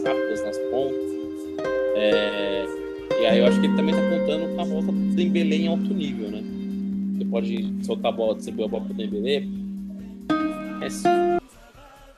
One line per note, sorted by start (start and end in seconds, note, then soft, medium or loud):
0.00 7.75 D#4 medium
0.00 7.77 G4 soft
0.06 1.58 C5 medium
1.58 1.66 D#5 soft
1.64 2.11 C5 medium
2.12 3.07 A#4 medium
3.11 3.47 C5 medium
3.30 11.12 G3 medium
3.34 11.14 A#3 soft
3.39 11.17 C4 soft
3.47 3.93 A#4 medium
3.92 6.79 C5 medium
10.30 11.08 D#4 medium
11.05 11.39 F4 medium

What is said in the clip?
rápidas nas pontas. É, E aí eu acho que ele também tá contando com a volta do Dembélé em alto nível, né? Você pode soltar a bola, distribuir a bola pro Dembélé.